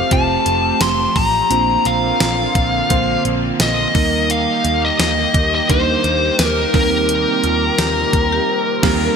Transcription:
Already playing: analog synth pad F3 A3 C4 G4, tine electric piano A3 C4 F4 G4 C5, distorted electric guitar C4 F4, lead electric guitar F5
0.10 picked electric bass F1, distorted electric guitar F3 C4 F4, tine electric piano A3 C4 F4 G4 C5, lead electric guitar A5, kick, closed hi-hat
0.45 picked electric bass F1, distorted electric guitar C4 F4, closed hi-hat
0.81 picked electric bass F1, lead electric guitar C6, snare, closed hi-hat, tambourine
1.16 picked electric bass A1, lead electric guitar A#5, kick, open hi-hat
1.49 picked electric bass A#1, distorted electric guitar A#2 F3, analog synth pad D3 A#3 F4, tine electric piano A#3 C4 D4 F4 C5, closed hi-hat
1.54 distorted electric guitar A#3
1.85 picked electric bass A#1, lead electric guitar F5, closed hi-hat
2.20 picked electric bass A#1, snare, closed hi-hat, tambourine
2.55 picked electric bass A#1, kick, closed hi-hat
2.89 picked electric bass A#1, distorted electric guitar A#2 F3 A#3, tine electric piano D3 A#3 C4 F4 C5, kick, closed hi-hat
3.24 picked electric bass A#1, distorted electric guitar F3 A#3, closed hi-hat
3.60 picked electric bass A#1, lead electric guitar D#5, snare, closed hi-hat, tambourine
3.94 picked electric bass D#2, analog synth pad D#3 G4, tine electric piano G3 A#3 D#4 A#4, distorted electric guitar A#3 D#4, kick, open hi-hat
3.99 distorted electric guitar D#3
4.30 lead electric guitar F5, closed hi-hat
4.65 picked electric bass D#2, closed hi-hat
4.85 lead electric guitar D#5
5.00 picked electric bass D#2, snare, closed hi-hat, tambourine
5.34 picked electric bass D#2, kick, closed hi-hat
5.55 lead electric guitar D#5
5.68 picked electric bass D#2, distorted electric guitar D#3 A#3 D#4, tine electric piano G3 A#3 D4 D#4 A#4, lead electric guitar C5, kick, closed hi-hat
6.03 picked electric bass D#2, distorted electric guitar A#3 D#4, closed hi-hat
6.39 picked electric bass D#2, snare, closed hi-hat, tambourine
6.46 lead electric guitar A#4
6.73 picked electric bass D#2, analog synth pad D#3 C4, tine electric piano G3 A#3 C4 D#4 A#4, distorted electric guitar G3 C4, lead electric guitar A#4, kick, open hi-hat
6.78 distorted electric guitar C3
7.09 closed hi-hat
7.44 picked electric bass D#2, marimba F4, closed hi-hat
7.78 picked electric bass D#2, marimba G4, snare, closed hi-hat, tambourine
8.13 picked electric bass D#2, kick, closed hi-hat
8.32 marimba G4
8.82 picked electric bass D#2, tine electric piano G3 A#3 C4 D#4 A#4, distorted electric guitar G3 C4, kick, snare, crash

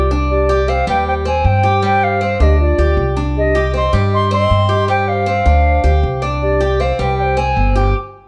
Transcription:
Already playing: upright bass C2, bansuri F4, flute D5
0.11 cuban tres D4
0.30 bansuri G4, flute D5
0.49 cuban tres G4
0.68 cuban tres C4, bansuri C5, flute F5
0.87 upright bass D#2, cuban tres G3, bansuri B4, flute G5
1.07 bansuri C5, flute G5
1.25 cuban tres C4, bansuri C5, flute G#5
1.44 upright bass G2, bansuri C5, flute G5
1.63 cuban tres G4
1.82 cuban tres G3, bansuri D5, flute G5
1.88 bansuri C5
2.03 bansuri C5, flute F5
2.21 cuban tres C4
2.40 upright bass D2, cuban tres D4, bansuri G4, flute D#5
2.60 bansuri F4, flute D5
2.78 upright bass D2, cuban tres G4
2.97 upright bass C2
3.17 cuban tres D4
3.37 bansuri G#4, flute D#5
3.41 bansuri G4
3.55 cuban tres G4
3.74 cuban tres C4, bansuri D#5, flute C6
3.93 upright bass G2, cuban tres G3
4.13 bansuri D#5, flute C6
4.31 cuban tres C4, bansuri D#5, flute C6
4.50 upright bass G2
4.69 cuban tres G4
4.88 cuban tres G3, bansuri C5, flute G5
5.08 bansuri D5, flute F5
5.13 bansuri C5
5.26 cuban tres C4
5.46 upright bass D2, cuban tres D4
5.84 upright bass D2, cuban tres G4
6.03 upright bass C2
6.22 cuban tres D4
6.42 bansuri G4, flute D5
6.60 cuban tres G4
6.80 cuban tres C4, bansuri C5, flute F5
6.99 upright bass C2, cuban tres G3, bansuri B4, flute G5
7.18 bansuri D5, flute G5
7.23 bansuri C5
7.37 cuban tres C4, bansuri C5, flute G#5
7.56 upright bass G1
7.76 cuban tres G4, bansuri C5, flute G5

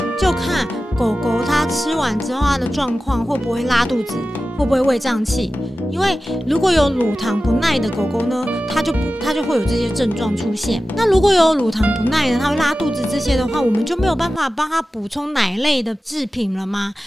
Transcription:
Already playing: alto saxophone A#4, flugelhorn D5
0.00 euphonium A#3, davul high
0.22 tuba F2, alto saxophone F4, flugelhorn A#4, davul low
0.47 euphonium A#3 D4, flugelhorn A#4, davul high
0.52 alto saxophone F#4
0.59 davul high
0.70 euphonium A#3 D4, flugelhorn G#4, davul high
0.74 alto saxophone F4
0.82 davul high
0.92 tuba A#1, flugelhorn A#4, davul low
0.96 alto saxophone F4
1.06 davul high
1.19 euphonium A#3 D4
1.31 davul high
1.43 tuba F2, davul high
1.57 davul high
1.69 euphonium A#3 D4, davul high
1.92 tuba A#1, davul high
2.08 davul high
2.17 euphonium A#3 D4, davul high
2.41 tuba F2, davul low
2.54 davul high
2.66 euphonium A#3 D4, davul high
2.77 davul high
2.88 euphonium A#3 D4, davul high
2.99 davul high
3.08 tuba A#1, euphonium A#3 D4, davul low
3.35 euphonium A#3 D4, davul high
3.40 alto saxophone B4
3.57 euphonium D4, davul high
3.62 tuba F2, euphonium A#3, alto saxophone A#4
3.85 euphonium A#3 D4, alto saxophone G#4, davul high
4.09 tuba A#1, euphonium A#3 D4, alto saxophone F#4, davul high
4.24 davul high
4.35 euphonium A#3 D4, alto saxophone F4, davul high
4.58 tuba F2, euphonium A#3 D4, alto saxophone D4, davul low
4.84 euphonium A#3 D4, davul high
4.95 davul high
5.06 euphonium A#3 D4, davul high
5.28 tuba B1, euphonium B3 D#4, davul low
5.54 euphonium B3 D#4, davul high
5.77 tuba F#2, euphonium B3 D#4, davul high
6.04 euphonium B3 D#4, davul high
6.26 tuba B1, euphonium B3 D#4, davul high
6.42 davul high
6.53 euphonium B3 D#4, davul high
6.66 davul high
6.71 alto saxophone A#4
6.75 tuba F#2, euphonium B3 D#4, davul low
6.96 alto saxophone G#4
7.01 euphonium B3 D#4, davul high
7.12 alto saxophone F#4, davul high
7.23 euphonium B3 D#4, davul high
7.40 alto saxophone F4, davul low
7.46 tuba A#1, euphonium A#3 D4
7.63 alto saxophone D#4
7.71 davul high
7.75 euphonium A#3 D4
7.88 alto saxophone B3 D4
7.93 euphonium A#3 D4, davul high
7.98 tuba F2, alto saxophone D4
8.20 euphonium A#3 D4, davul high
8.43 tuba A#1, euphonium A#3, alto saxophone D5, davul high
8.47 euphonium D4
8.57 davul high
8.70 euphonium A#3 D4, davul high
8.83 davul high
8.92 tuba F2, euphonium A#3 D4, alto saxophone A#4, davul low
9.19 euphonium A#3 D4, alto saxophone B4, davul high
9.41 euphonium A#3 D4, alto saxophone A#4, davul high
9.64 tuba A#1, euphonium A#3 D4, davul low
9.78 davul high
9.91 euphonium A#3 D4, davul high
10.11 tuba F2, euphonium A#3 D4, alto saxophone G#4, davul high
10.27 davul high
10.40 euphonium A#3 D4, davul high
10.53 davul high
10.63 tuba A#1, euphonium A#3 D4, davul high, davul low
10.78 davul high
10.90 euphonium D4, davul high
10.94 euphonium A#3
11.02 davul high
11.12 tuba F2, euphonium A#3 D4, davul low
11.28 davul high
11.36 euphonium A#3 D4, davul high
11.49 davul high
11.59 euphonium A#3 D4, davul high
11.71 davul high
11.80 tuba A#1, euphonium A#3 D4, alto saxophone F5, davul low
12.04 alto saxophone F5, davul high
12.08 euphonium A#3 D4, alto saxophone D#5
12.28 euphonium A#3 D4, alto saxophone D5, davul high
12.32 tuba F2
12.54 euphonium A#3, alto saxophone D5, davul high
12.59 euphonium D4
12.80 tuba A#1, euphonium A#3 D4, davul high
12.91 davul high
13.04 euphonium A#3, davul high
13.10 euphonium D4
13.17 davul high
13.25 alto saxophone B4, davul low
13.31 tuba F2, euphonium A#3 D4
13.48 alto saxophone A#4
13.54 euphonium A#3 D4, davul high
13.64 davul high
13.75 euphonium D4, davul high
13.79 euphonium A#3
13.99 tuba B1, euphonium B3 D#4, davul low
14.24 euphonium B3 D#4, davul high

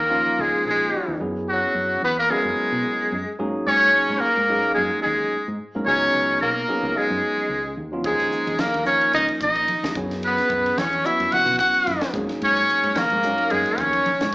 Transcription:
Already playing: tenor saxophone A#3, muted trumpet A#4
0.00 fingered electric bass D#2
0.10 tine electric piano F3 A#3 C#4 D#4 F4
0.39 fingered electric bass C#2, tenor saxophone G#3, muted trumpet G#4
0.54 muted fingered electric bass stroke
0.65 fingered electric bass A#1, muted trumpet G#4
0.70 tenor saxophone G#3
0.94 muted fingered electric bass stroke
1.08 fingered electric bass D#2
1.20 fingered electric bass F#2, tine electric piano F#3 B3 C#4 E4 G#4
1.49 tenor saxophone F#3, muted trumpet F#4
1.75 fingered electric bass F#2
2.02 fingered electric bass E2, tenor saxophone B3, muted trumpet B4
2.19 tenor saxophone A#3, muted trumpet A#4
2.29 tine electric piano F#3 B3 C#4 E4 A#4, tenor saxophone G#3, muted trumpet G#4
2.45 fingered electric bass F#2
2.72 fingered electric bass B2
2.99 muted fingered electric bass stroke
3.12 fingered electric bass F#2
3.39 fingered electric bass G#2, tine electric piano F#3 A#3 C#4 D#4 G#4
3.67 fingered electric bass G#2, tenor saxophone C#4, muted trumpet C#5
4.09 fingered electric bass G#2
4.19 tenor saxophone A#3, muted trumpet A#4, muted fingered electric bass stroke
4.37 fingered electric bass G#2
4.49 tine electric piano F#3 A#3 C#4 D#4 G#4
4.74 fingered electric bass F#2, tenor saxophone G#3, muted trumpet G#4
5.02 fingered electric bass D#2, tenor saxophone G#3, muted trumpet G#4
5.32 muted fingered electric bass stroke
5.48 fingered electric bass G#2
5.75 fingered electric bass G#2, tine electric piano F#3 A#3 C#4 D#4 A#4
5.86 fingered electric bass C#2, tine electric piano F#3 B3 C#4 D#4 G#4, tenor saxophone C#4, muted trumpet C#5
6.14 fingered electric bass C#2
6.41 fingered electric bass B1, tenor saxophone A#3, muted trumpet A#4
6.68 tine electric piano F#3 B3 C#4 D#4 G#4
6.83 fingered electric bass C#2
6.97 tenor saxophone G#3, muted trumpet G#4
7.10 fingered electric bass F#2
7.37 muted fingered electric bass stroke
7.49 fingered electric bass C#2
7.77 fingered electric bass D#2
7.92 tine electric piano F#3 B3 C#4 D#4 F4
8.04 fingered electric bass D#2, tine electric piano F3 A#3 C#4 D#4 G#4, tenor saxophone G#3, muted trumpet G#4, kick, ride, muted conga
8.20 snare, ride
8.32 hi-hat pedal, muted conga
8.47 fingered electric bass D#2, ride
8.59 tenor saxophone A#3, muted trumpet A#4, muted fingered electric bass stroke, snare, ride, high conga
8.74 fingered electric bass D#2, ride
8.85 tine electric piano F3 A#3 C#4 D#4 A#4, tenor saxophone C#4, muted trumpet C#5, hi-hat pedal, muted conga
9.01 ride
9.13 fingered electric bass C#2, tenor saxophone D#4, muted trumpet D#5, ride, muted conga
9.28 ride
9.41 fingered electric bass A#1, tenor saxophone D#4, muted trumpet D#5, kick, hi-hat pedal
9.56 kick, ride
9.68 muted fingered electric bass stroke, ride, high conga
9.83 fingered electric bass E2, snare, ride
9.95 fingered electric bass F#2, tine electric piano F#3 B3 C#4 E4 G#4, kick, hi-hat pedal
10.11 snare, ride
10.23 muted trumpet B4, ride, muted conga
10.27 tenor saxophone B3
10.38 snare, ride
10.50 fingered electric bass F#2, kick, hi-hat pedal, muted conga
10.66 ride
10.77 fingered electric bass E2, tenor saxophone C#4, muted trumpet C#5, snare, ride, high conga
10.93 ride
11.05 tine electric piano F#3 B3 C#4 E4 F#4, tenor saxophone E4, muted trumpet E5, hi-hat pedal, muted conga
11.20 fingered electric bass F#2, ride
11.31 tenor saxophone F#4, muted trumpet F#5, muted fingered electric bass stroke, ride, muted conga, high conga, low conga
11.45 fingered electric bass B2, ride
11.59 tenor saxophone F#4, muted trumpet F#5, kick, hi-hat pedal
11.74 muted fingered electric bass stroke, ride
11.87 fingered electric bass F#2, snare, ride, high conga
12.01 snare, ride
12.14 fingered electric bass G#2, tine electric piano F#3 A#3 C#4 D#4 G#4, kick, hi-hat pedal
12.29 snare, ride
12.42 fingered electric bass G#2, tenor saxophone C#4, muted trumpet C#5, ride, muted conga
12.57 ride
12.69 hi-hat pedal, muted conga
12.84 fingered electric bass G#2, ride
12.96 tenor saxophone A#3, muted trumpet A#4, muted fingered electric bass stroke, snare, ride, high conga
13.10 fingered electric bass G#2, ride
13.23 tine electric piano F#3 A#3 C#4 D#4 A#4, hi-hat pedal, muted conga
13.38 ride
13.50 fingered electric bass F#2, tenor saxophone G#3, muted trumpet G#4, ride, muted conga
13.66 ride
13.78 fingered electric bass D#2, tenor saxophone C#4, muted trumpet C#5, kick, hi-hat pedal, high conga
13.93 kick, ride
14.06 muted fingered electric bass stroke, ride, high conga
14.21 fingered electric bass G#2, snare, ride

